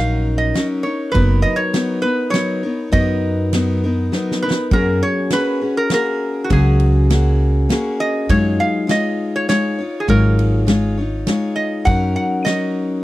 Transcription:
Already playing: A#1 F#3 C#4 D#4 A#4 F5
0.38 D#5
0.54 F#3 C#4 D#4 A#4, snare, ride
0.83 C#4 D#4 A#4 C#5
1.12 F#1 F#3 B3 B4, kick, ride
1.16 D#4 A#4
1.42 D#5
1.56 C#5
1.73 F#3 B3 D#4 A#4, snare, ride
2.02 B3 D#4 A#4 B4
2.30 F#3 B3 D#4 C#5, snare, ride
2.34 A#4
2.63 B3 D#4 A#4
2.92 F#2 F#3 B3 D#4 A#4 D#5, kick, ride
3.53 F#3 B3 D#4 A#4, snare, ride
3.84 B3 D#4 A#4
4.12 F#3 B3 D#4 A#4, snare
4.31 snare
4.42 B3 D#4 A#4 B4
4.50 snare
4.71 F#2 F#3 A#3 C#4 F#4 G#4 A#4, kick, ride
5.03 C#5
5.30 A#3 C#4 F#4 G#4 B4, snare, ride
5.61 C#4 F#4 G#4
5.77 A#4
5.90 A#3 C#4 F#4 G#4 A#4, snare, ride
6.44 F#4
6.50 C#2 F#3 A#3 C#4 F#4 G#4, kick, ride
6.80 ride
7.10 A#3 C#4 F#4 G#4, snare, ride
7.69 A#3 C#4 F#4 G#4, snare, ride
8.00 D#5
8.29 F#2 F#3 G#3 D#4 F4 C#5, kick, ride
8.60 F5
8.87 G#3 D#4 F4 C#5 D#5, snare, ride
9.36 C#5
9.48 G#3 D#4 F4 C#5, snare, ride
9.78 D#4 F4 C#5
10.00 G#4
10.08 G#1 F#3 G#3 D#4 F4 A#4 C#5, kick, ride
10.39 ride
10.67 G#3 D#4 F4 C#5, snare, ride
10.98 D#4 F4 C#5
11.27 G#3 D#4 F4 C#5, snare, ride
11.56 D#5
11.85 F#2 F#3 C#4 D#4 A#4 F#5, kick, ride
12.16 F#5
12.45 F#3 C#4 D#4 A#4 D#5, snare, ride

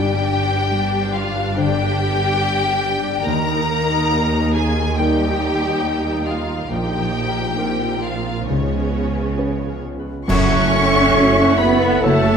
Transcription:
Already playing: G1 G2 G3 D4 G4 G5
0.15 G3
0.44 C5
0.71 G3
1.01 C5
1.14 F4 F5
1.29 D4
1.56 D3 D4 G4 C5 G5
2.14 C5
2.71 C5
2.99 D4
3.26 D#2 D#3 A#3 D#4 A#4 A#5
3.56 D#4
4.13 A#3 D#5
4.55 G#4 G#5
4.70 A#4
4.98 G3 D#4 G4 A#4 G5
5.28 D#4
5.56 G4
5.85 D#5
6.13 G4
6.26 F4 F5
6.42 A#4
6.70 A#1 A#2 F3 D#4 G4 G5
7.00 F3
7.29 A#4
7.57 A#1 A#2 C4 D#4 F4 A#4
7.89 A#4
8.03 F4 F5
8.19 D#4
8.48 C#2 C#3 F3 B3 C#4 C#5
8.80 C#4
9.10 F4
9.38 C#4 B4 C#5
9.69 F4
9.99 B4
10.27 F#1 F#2 C#4 E4 F#4 A4 C#5 E5 F#5 C#6, concert bass drum, crash
10.51 A4 E5 F#5
10.59 A3
10.73 F#4 C#5 F#5
10.88 C#5
10.94 A4 E5 F#5
11.16 F#1 A3 F#4 A4 C#5 F#5
11.39 A4 E5 F#5
11.46 C#5
11.58 B3 F#4 B4 C#5 F#5 B5
11.75 E4
11.81 A4 E5 F#5
12.02 F#1 C#3 A3 E4 F#4 A4 C#5 E5 F#5 A5
12.24 A4 E5 F#5

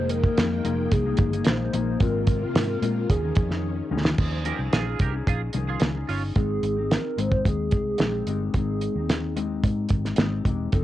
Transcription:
Already playing: F1 D#3 F3 G#3 A#3 D#4 G#4 C5 G5
0.09 A#4, closed hi-hat
0.23 A#3 D#4 G#4, kick
0.38 F2, snare, closed hi-hat
0.64 F1 F3 A#3 D#4 G#4, closed hi-hat
0.91 C2 G#4, kick, closed hi-hat
1.05 F3 A#3 D#4 G#4
1.17 G1, kick, closed hi-hat
1.32 A#3 D#4 G#4, closed hi-hat
1.45 A#1 C5, snare, closed hi-hat
1.73 A#1 F3 A#3 D#4 G#4, closed hi-hat
2.00 G#1 C3 G#3 A#3 C4 F4 A#4, kick, closed hi-hat
2.27 kick, closed hi-hat
2.42 C4 F4 A#4
2.55 G#2, snare, closed hi-hat
2.82 A#2 G#3 C4 F4 A#4, closed hi-hat
3.09 D#2 D#3 F3 C#4 D#4 G#4, kick, closed hi-hat
3.23 D#3 F3 C#4 D#4 G#4
3.35 F2, kick, closed hi-hat
3.50 C#4 D#4 G#4, snare
3.91 D2 D#3 F3 C#4 D#4 G#4
4.05 snare
4.18 D#2 F3 C#4 D#4 G#4, kick, crash
4.44 F3 C#4 D#4 G4 G#4 A#4, closed hi-hat
4.59 C2
4.73 A#1 F4 G#4, snare, closed hi-hat
4.85 C#4 D#4 G#4
4.99 C2 G4 A#4, kick, closed hi-hat
5.12 C#4 D#4 G#4
5.27 A#1 F4 G#4, kick, closed hi-hat
5.53 C2 D#3 F3 C#4 D#4 G#4, closed hi-hat
5.69 F4 G#4
5.80 C#2, snare, closed hi-hat
5.95 C#4 D#4 G#4
6.09 G1 C#4 F4, open hi-hat
6.35 G#1 G#3 C4 D#4 G#4, kick, closed hi-hat
6.63 G#1, closed hi-hat
6.77 C4 D#4 G4
6.91 A#4, snare, closed hi-hat
7.17 G#1 G#3 C4 D#4 C5, closed hi-hat
7.32 kick
7.45 D#2 G#4, kick, closed hi-hat
7.71 C2, kick, closed hi-hat
7.98 A#1 G#3 C4 D#4, snare, closed hi-hat
8.02 G4
8.27 G1 G#3 C4 D#4 G4, closed hi-hat
8.54 G#1 G#3 C4 D#4 G#4, kick, closed hi-hat
8.81 closed hi-hat
8.95 D#2 C4 D#4
9.09 snare, closed hi-hat
9.36 G#3 C4 D#4 G4, closed hi-hat
9.64 G#2, kick, closed hi-hat
9.89 G#1, kick, closed hi-hat
10.05 snare, closed hi-hat
10.16 G#1 G#3 C4 D#4, snare, closed hi-hat
10.21 G4
10.45 E1 G#3 C4 D#4 G4, kick, closed hi-hat
10.72 F1 F3 C4 D#4 A4, kick, closed hi-hat

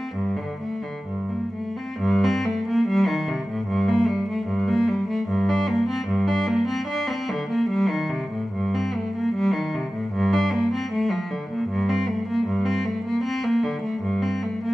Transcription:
Already playing: C4
0.15 G2
0.37 D3
0.60 A3
0.83 D3
1.06 G2
1.29 A#3
1.53 A3
1.77 C4
1.99 G2
2.24 C4
2.45 A3
2.68 A#3
2.88 G3
3.07 D#3
3.28 C3
3.48 A2
3.67 G2
3.88 A#3
4.08 G3
4.29 A3
4.47 G2
4.68 A#3
4.88 G3
5.08 A3
5.29 G2
5.49 D4
5.69 A#3
5.89 C4
6.08 G2
6.27 D4
6.47 A#3
6.68 C4
6.87 D4
7.08 C4
7.29 D3
7.49 A#3
7.69 G3
7.89 D#3
8.09 C3
8.31 A2
8.52 G2
8.74 C4
8.96 A3
9.16 A#3
9.34 G3
9.53 D#3
9.74 C3
9.93 A2
10.13 G2
10.33 D4
10.54 A#3
10.74 C4
10.92 A3
11.11 F3
11.31 D3
11.50 A#2
11.69 G2
11.89 C4
12.08 A3
12.28 A#3
12.46 G2
12.65 C4
12.85 A3
13.05 A#3
13.24 C4
13.44 A#3
13.64 D3
13.82 A3
14.02 G2
14.22 C4
14.43 A3
14.64 A#3

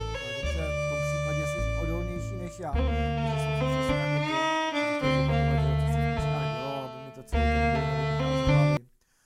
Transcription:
Already playing: A1 A4
0.15 C#5
0.43 D2 D5
0.50 C#5
0.59 D5
1.58 A1
2.16 A1
2.73 D2 A#3
2.79 C4
2.88 A#3
3.17 A3
3.61 C4
3.89 D3 D4
4.17 D4
4.29 D#4
4.73 D4
5.02 D2 C4
5.30 A#3
5.58 A3
5.88 A#3
6.17 D3 A3
7.32 D2 A#3
7.75 A3
8.20 C4
8.47 D3 D4

